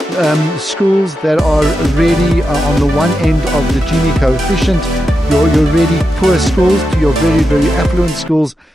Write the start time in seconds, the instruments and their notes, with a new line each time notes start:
Already playing: analog synth pad C5 E5 A5 E6, riser
0.00 detuned saw bass A1, grand piano F#3 A3 D4 A4, supersaw synth D4 D5, kick, snare, closed hi-hat
0.12 snare
0.23 detuned saw bass A1, supersaw synth A3 D4 F#4 A4 E5, snare, open hi-hat
0.35 grand piano F#3 A3 D4 A4, snare, closed hi-hat
0.46 grand piano F#3 A3 D4 A4, swell
0.69 grand piano F#3 A3 D4 A4
0.92 grand piano F#3 A3 D4 A4
1.15 grand piano F#3 A3 D4 A4
1.39 detuned saw bass G1, analog synth pad D3 G3 B3 G4 B4, supersaw synth B3 D4 G4 B4 D5, synth pluck D5, kick, closed hi-hat, crash, sub drop
1.62 detuned saw bass G1, supersaw synth B3 D4 G4 B4 E5, synth pluck E5, open hi-hat
1.74 closed hi-hat
1.85 kick, snare, closed hi-hat
1.97 detuned saw bass G1, supersaw synth B3 D4 G4 B4 D5, synth pluck D5, closed hi-hat
2.08 open hi-hat
2.20 closed hi-hat
2.31 detuned saw bass G1, supersaw synth B3 D4 G4 B4 D5, synth pluck D5, kick, closed hi-hat
2.43 closed hi-hat
2.54 detuned saw bass G1, supersaw synth B3 D4 G4 B4 G5, synth pluck G5, open hi-hat
2.66 closed hi-hat
2.77 kick, snare, closed hi-hat
2.89 detuned saw bass G2, supersaw synth B3 D4 G4 B4 D5, synth pluck D5
3.00 open hi-hat
3.12 closed hi-hat
3.24 detuned saw bass E1, analog synth pad E3 G3, supersaw synth B3 E4 G4 B4 E5, synth pluck E5, kick, closed hi-hat
3.47 detuned saw bass E1, supersaw synth B3 E4 G4 B4 F#5, synth pluck F#5, open hi-hat
3.58 closed hi-hat
3.69 kick, snare, closed hi-hat
3.81 detuned saw bass E1, supersaw synth B3 E4 G4 B4 E5, synth pluck E5, closed hi-hat
3.93 snare, open hi-hat
4.04 closed hi-hat
4.16 detuned saw bass E1, supersaw synth B3 E4 G4 B4 E5, synth pluck E5, kick, closed hi-hat
4.28 closed hi-hat
4.39 detuned saw bass E1, supersaw synth B3 E4 G4 B4 G5, synth pluck G5, open hi-hat
4.50 closed hi-hat
4.62 kick, snare, closed hi-hat
4.74 detuned saw bass E1, supersaw synth B3 E4 G4 B4 D5, synth pluck D5
4.85 open hi-hat
4.97 closed hi-hat
5.08 detuned saw bass D2, analog synth pad D3 F#3 A3 F#4 A4, supersaw synth A3 D4 F#4 A4 D5, synth pluck D5, kick, closed hi-hat
5.31 detuned saw bass D2, supersaw synth A3 D4 F#4 A4 E5, synth pluck E5, open hi-hat
5.43 closed hi-hat
5.54 kick, snare, closed hi-hat
5.66 detuned saw bass D2, supersaw synth A3 D4 F#4 A4 D5, synth pluck D5, closed hi-hat
5.77 open hi-hat
5.89 closed hi-hat
6.00 detuned saw bass D2, supersaw synth A3 D4 F#4 A4 D5, synth pluck D5, kick, closed hi-hat
6.12 closed hi-hat
6.23 detuned saw bass D2, supersaw synth A3 D4 F#4 A4 F#5, synth pluck F#5, open hi-hat
6.35 closed hi-hat
6.46 kick, snare, closed hi-hat
6.58 detuned saw bass D2, supersaw synth A3 D4 F#4 A4 C5, synth pluck C5
6.70 open hi-hat
6.81 closed hi-hat
6.93 detuned saw bass A1, analog synth pad C3 E3 E4, supersaw synth A3 C4 E4 A4 C5, synth pluck C5, kick, closed hi-hat
7.16 detuned saw bass A1, supersaw synth A3 C4 E4 A4 D5, synth pluck D5, open hi-hat
7.27 closed hi-hat
7.39 kick, snare, closed hi-hat
7.50 detuned saw bass A1, supersaw synth A3 C4 E4 A4 C5, synth pluck C5, closed hi-hat
7.62 snare, open hi-hat
7.73 closed hi-hat
7.85 detuned saw bass A1, supersaw synth E4 C5, synth pluck C5, kick, closed hi-hat
7.97 closed hi-hat
8.08 open hi-hat
8.20 closed hi-hat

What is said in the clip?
um, schools that are really uh, on the one end of the Gini coefficient, your, your really poor schools to your very, very affluent schools.